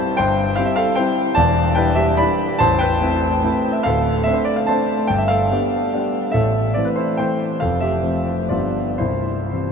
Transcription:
0.00 0.15 G3 soft
0.00 0.15 C4 soft
0.00 0.15 E4 soft
0.00 0.15 C5 medium
0.00 0.17 A5 medium
0.17 0.57 G1 medium
0.17 0.57 G2 medium
0.17 0.54 C5 medium
0.17 0.57 G5 loud
0.56 0.93 G3 soft
0.56 0.93 C4 soft
0.56 0.94 E4 soft
0.56 0.66 F5 medium
0.66 0.76 E5 medium
0.76 0.95 A4 medium
0.76 0.96 F5 medium
0.95 1.32 G3 soft
0.95 1.33 C4 soft
0.95 1.33 E4 soft
0.95 1.33 C5 medium
0.95 1.36 G5 medium
1.35 1.76 E1 medium
1.35 1.76 E2 medium
1.35 1.74 D5 medium
1.35 1.76 A5 loud
1.75 2.14 G3 soft
1.75 2.15 D4 soft
1.75 2.15 E4 soft
1.75 1.95 B4 medium
1.75 1.96 G5 medium
1.95 2.17 G4 medium
1.95 2.18 E5 medium
2.17 2.56 G3 soft
2.17 2.56 D4 soft
2.17 2.56 E4 soft
2.17 2.57 D5 medium
2.17 2.59 B5 medium
2.59 3.00 A0 medium
2.59 2.99 A1 medium
2.59 2.79 C5 medium
2.59 2.79 A5 loud
2.79 3.70 B4 medium
2.79 3.73 G5 medium
3.01 3.39 A3 soft
3.01 3.39 C4 soft
3.01 3.39 E4 soft
3.43 3.80 A3 soft
3.43 3.81 C4 soft
3.43 3.81 E4 soft
3.72 3.83 E5 medium
3.83 4.25 D1 soft
3.83 4.25 D2 medium
3.83 4.23 A4 medium
3.83 4.25 F5 medium
4.24 4.64 A3 soft
4.24 4.64 C4 soft
4.24 4.65 D4 soft
4.24 4.35 E5 medium
4.33 4.45 C5 medium
4.45 4.56 D5 medium
4.56 4.67 F5 medium
4.67 5.06 A3 soft
4.67 5.06 C4 soft
4.67 5.07 D4 soft
4.67 5.07 C5 medium
4.67 5.09 A5 medium
5.07 5.49 G1 soft
5.07 5.49 G2 medium
5.07 5.19 G5 medium
5.18 5.29 E5 medium
5.28 6.30 A4 medium
5.28 6.33 F5 medium
5.51 5.89 G3 soft
5.51 5.90 B3 soft
5.51 5.90 D4 soft
5.93 6.31 G3 soft
5.93 6.31 B3 soft
5.93 6.31 D4 soft
6.32 6.75 A1 soft
6.32 6.75 A2 medium
6.32 6.73 A4 medium
6.32 6.75 E5 medium
6.74 7.16 E3 soft
6.74 7.16 A3 soft
6.74 7.16 C4 soft
6.74 6.86 D5 medium
6.85 6.97 B4 soft
6.96 7.18 E4 soft
6.96 7.17 C5 medium
7.17 7.58 E3 soft
7.17 7.58 A3 soft
7.17 7.58 C4 soft
7.17 7.58 C5 medium
7.17 7.61 G5 medium
7.60 8.03 F1 soft
7.60 8.03 F2 soft
7.60 7.81 A4 soft
7.60 7.81 F5 medium
7.80 8.47 G4 soft
7.80 8.50 E5 medium
8.03 8.46 F3 soft
8.03 8.47 A3 soft
8.03 8.47 C4 soft
8.48 8.99 G1 soft
8.48 8.99 G2 soft
8.48 8.96 F3 soft
8.48 8.96 G3 soft
8.48 8.97 B3 soft
8.48 8.96 F4 soft
8.48 8.99 D5 medium
8.98 9.49 C1 soft
8.98 9.49 C2 soft
8.98 9.72 E4 soft
8.98 9.72 C5 medium
9.52 9.72 E3 soft
9.52 9.72 G3 soft
9.52 9.72 C4 soft

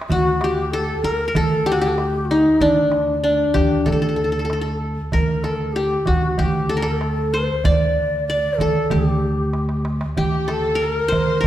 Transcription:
0.02 darbuka ka medium
0.09 0.91 D2 medium
0.09 0.43 F#4 medium
0.09 0.50 F#4 medium
0.09 darbuka dum medium
0.25 darbuka ka soft
0.41 0.73 G4 medium
0.41 1.66 G4 medium
0.41 darbuka tek medium
0.71 1.04 A4 medium
0.71 1.10 A4 medium
0.88 darbuka ka soft
1.03 1.31 D2 medium
1.03 1.34 A#4 medium
1.03 1.27 A#4 medium
1.28 1.42 A#4 medium
1.34 2.44 D2 medium
1.34 1.68 A4 medium
1.34 2.53 A4 medium
1.34 darbuka dum medium
1.66 1.78 G4 medium
1.66 1.80 G4 medium
1.72 1.88 F#4 medium
1.80 1.89 G4 medium
1.80 3.07 G4 medium
1.88 1.96 A4 medium
1.95 2.27 G4 medium
1.95 darbuka tek medium
2.25 2.32 F#4 medium
2.31 2.65 D#4 medium
2.31 2.67 D#4 medium
2.60 3.42 D2 medium
2.60 3.23 D4 medium
2.60 darbuka dum medium
2.76 darbuka ka soft
2.92 darbuka tek medium
3.07 darbuka ka soft
3.24 4.73 D4 medium
3.24 3.88 D4 medium
3.39 darbuka ka soft
3.54 3.69 D2 medium
3.54 4.80 G4 medium
3.54 darbuka dum medium
3.86 4.96 D2 medium
3.86 3.92 A4 medium
3.86 4.81 A4 medium
3.86 darbuka dum medium
3.92 4.01 A4 medium
4.02 4.08 A4 medium
4.09 4.16 A4 soft
4.16 4.24 A4 soft
4.24 4.32 A4 soft
4.32 4.39 A4 medium
4.39 4.44 A4 soft
4.45 4.52 A4 medium
4.50 4.61 A4 medium
4.50 darbuka tek medium
4.61 5.19 A4 medium
5.12 5.95 D2 medium
5.12 5.44 A#4 medium
5.12 5.50 A#4 medium
5.12 darbuka dum medium
5.28 darbuka ka soft
5.43 5.51 A4 medium
5.43 6.61 A4 medium
5.43 darbuka tek soft
5.49 5.57 A#4 medium
5.56 5.74 A4 medium
5.56 darbuka ka soft
5.73 6.07 G4 medium
5.73 6.13 G4 medium
6.05 6.35 D2 medium
6.05 6.38 F#4 medium
6.05 6.45 F#4 medium
6.05 darbuka dum medium
6.38 7.48 D2 medium
6.38 6.86 G4 medium
6.38 7.64 G4 medium
6.38 darbuka dum medium
6.69 6.82 A4 medium
6.77 6.88 A#4 medium
6.82 8.00 A4 medium
6.82 6.93 A4 medium
6.91 6.99 A#4 medium
6.97 7.35 A4 medium
6.97 darbuka tek medium
7.33 7.66 C5 medium
7.33 8.39 C5 medium
7.64 8.47 D2 medium
7.64 8.27 D5 medium
7.64 8.29 D5 medium
7.64 darbuka dum medium
7.81 darbuka ka soft
8.27 8.59 D5 medium
8.27 9.28 D5 medium
8.27 darbuka ka soft
8.43 darbuka ka soft
8.58 8.73 D2 medium
8.58 8.94 A4 medium
8.58 9.78 A4 medium
8.58 darbuka dum medium
8.90 10.01 D2 medium
8.90 10.17 G4 medium
8.90 9.86 G4 medium
8.90 darbuka dum medium
9.53 darbuka tek medium
9.69 darbuka ka medium
9.85 darbuka tek medium
10.01 darbuka ka medium
10.17 11.00 D2 medium
10.17 11.43 G4 medium
10.17 10.52 G4 medium
10.17 10.48 G4 medium
10.17 darbuka dum medium
10.33 darbuka ka soft
10.48 10.81 A4 medium
10.48 10.84 A4 medium
10.48 10.81 A4 medium
10.48 darbuka tek medium
10.65 darbuka ka soft
10.75 11.40 A#4 medium
10.82 11.44 A#4 medium
10.82 11.13 A#4 medium
10.97 darbuka ka soft
11.08 11.39 D2 medium
11.08 11.47 C5 medium
11.12 11.45 C5 medium
11.12 darbuka dum medium
11.41 11.47 D2 loud
11.41 11.47 A#4 medium

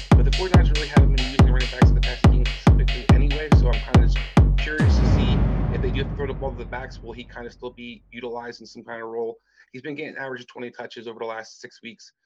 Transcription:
0.11 kick loud
0.33 open hi-hat loud
0.54 kick loud
0.75 open hi-hat loud
0.97 kick loud
1.18 open hi-hat loud
1.39 kick loud
1.60 open hi-hat loud
1.82 kick loud
2.03 open hi-hat loud
2.24 kick loud
2.45 open hi-hat medium
2.67 kick loud
2.88 open hi-hat loud
3.09 kick loud
3.31 open hi-hat loud
3.52 kick loud
3.73 open hi-hat medium
3.94 kick loud
4.16 open hi-hat loud
4.37 kick loud
4.58 open hi-hat loud
4.79 impact medium

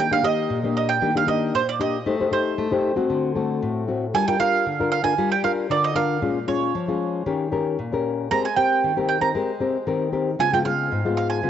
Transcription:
0.00 0.47 D#3 medium
0.00 0.12 G5 medium
0.11 0.20 A#3 medium
0.11 0.20 D4 medium
0.11 0.20 G4 medium
0.11 0.25 F5 medium
0.23 0.59 A#3 medium
0.23 0.59 G4 medium
0.23 0.76 D#5 medium
0.50 1.00 A#2 medium
0.64 0.98 A#3 medium
0.64 0.99 D4 medium
0.64 0.99 G4 medium
0.77 0.89 D#5 medium
0.89 1.13 G5 medium
1.02 1.51 D#3 medium
1.02 1.10 A#3 medium
1.02 1.10 D4 soft
1.02 1.10 G4 soft
1.15 1.24 A#3 soft
1.15 1.24 D4 medium
1.15 1.25 G4 medium
1.15 1.28 F5 medium
1.27 1.61 A#3 medium
1.27 1.61 D4 medium
1.27 1.61 G4 medium
1.27 1.52 D#5 medium
1.54 2.04 A#2 medium
1.54 1.68 C5 medium
1.69 1.74 D5 medium
1.79 1.97 A#3 soft
1.79 1.97 D4 soft
1.79 1.97 G4 medium
1.79 2.32 D#5 medium
2.06 2.56 A3 medium
2.06 2.15 D#4 soft
2.06 2.15 G4 soft
2.06 2.16 C5 medium
2.20 2.28 D#4 medium
2.20 2.29 G4 medium
2.20 2.29 C5 medium
2.31 2.67 D#4 medium
2.31 2.67 G4 soft
2.31 2.67 C5 medium
2.31 3.85 C5 medium
2.58 2.95 A3 medium
2.71 2.93 D#4 medium
2.71 2.93 G4 medium
2.71 2.94 C5 medium
2.96 3.31 A3 medium
2.96 3.32 C4 medium
2.96 3.32 F#4 medium
3.10 3.60 D3 medium
3.35 3.84 A3 medium
3.35 3.84 C4 medium
3.35 3.84 F#4 medium
3.62 4.12 A2 medium
3.88 4.05 A3 soft
3.88 4.05 C4 soft
3.88 4.05 F#4 medium
4.14 4.64 G3 medium
4.14 4.23 D4 soft
4.14 4.23 F4 medium
4.14 4.24 A#4 medium
4.14 4.27 G#5 loud
4.28 4.37 D4 medium
4.28 4.37 F4 medium
4.28 4.37 A#4 medium
4.28 4.39 G5 medium
4.40 4.65 D4 medium
4.40 4.65 F4 medium
4.40 4.65 A#4 medium
4.40 4.89 F5 medium
4.66 5.16 D3 medium
4.80 5.02 D4 medium
4.80 5.02 F4 medium
4.80 5.02 A#4 medium
4.92 5.03 F5 medium
5.04 5.14 D4 medium
5.04 5.14 F4 medium
5.04 5.14 A#4 medium
5.04 5.31 G#5 medium
5.18 5.68 G3 medium
5.18 5.34 D4 soft
5.18 5.34 F4 medium
5.18 5.34 A#4 medium
5.32 5.44 G5 medium
5.44 5.66 D4 medium
5.44 5.66 F4 soft
5.44 5.67 A#4 medium
5.44 5.51 F5 medium
5.70 6.20 D3 medium
5.70 5.92 D4 soft
5.70 5.93 F4 medium
5.70 5.93 A#4 medium
5.70 5.84 D5 medium
5.84 5.96 D#5 medium
5.95 6.20 D4 soft
5.95 6.20 F4 medium
5.95 6.20 A#4 medium
5.95 6.45 F5 medium
6.22 6.72 A#2 medium
6.22 6.38 G#3 soft
6.22 6.38 C#4 medium
6.22 6.38 F4 soft
6.47 6.73 G#3 medium
6.47 6.73 C#4 medium
6.47 6.73 F4 medium
6.47 8.01 C#5 medium
6.75 7.24 F3 medium
6.88 7.23 G#3 medium
6.88 7.23 C#4 medium
6.88 7.23 F4 medium
7.26 7.76 D#3 medium
7.26 7.48 C#4 soft
7.26 7.49 G4 medium
7.26 7.49 A#4 medium
7.52 7.77 C#4 medium
7.52 7.77 G4 medium
7.52 7.77 A#4 medium
7.79 8.29 A#2 medium
7.92 8.27 C#4 medium
7.92 8.28 G4 soft
7.92 8.28 A#4 medium
8.31 8.81 G#3 medium
8.31 8.47 C4 soft
8.31 8.47 G4 soft
8.31 8.47 A#4 medium
8.31 8.43 A#5 loud
8.45 8.56 G#5 medium
8.56 8.92 C4 soft
8.56 8.92 G4 soft
8.56 8.92 A#4 medium
8.56 9.07 G5 medium
8.84 9.33 D#3 medium
8.97 9.18 C4 medium
8.97 9.19 G4 medium
8.97 9.19 A#4 medium
9.09 9.21 G5 medium
9.21 9.31 C4 medium
9.21 9.31 G4 medium
9.21 9.31 A#4 medium
9.21 9.28 A#5 medium
9.35 9.85 G#3 medium
9.35 9.50 C4 soft
9.35 9.51 G4 soft
9.35 9.51 A#4 soft
9.60 9.76 C4 medium
9.60 9.76 G4 soft
9.60 9.77 A#4 medium
9.87 10.37 D#3 medium
9.87 10.09 C4 soft
9.87 10.09 G4 soft
9.87 10.09 A#4 medium
10.12 10.30 C4 soft
10.12 10.30 G4 soft
10.12 10.30 A#4 medium
10.39 10.89 C#3 medium
10.39 10.48 G#3 soft
10.39 10.48 B3 soft
10.39 10.49 F4 medium
10.39 10.52 G#5 loud
10.53 10.62 G#3 medium
10.53 10.62 B3 medium
10.53 10.62 F4 medium
10.53 10.58 G5 medium
10.65 11.00 G#3 soft
10.65 11.00 B3 medium
10.65 11.00 F4 medium
10.65 11.16 F5 medium
10.92 11.41 G#2 medium
11.05 11.40 G#3 medium
11.05 11.40 B3 medium
11.05 11.40 F4 medium
11.17 11.29 F5 medium
11.30 11.49 G#5 medium
11.43 11.49 C#3 medium
11.43 11.49 G#3 medium
11.43 11.49 B3 soft
11.43 11.49 F4 medium

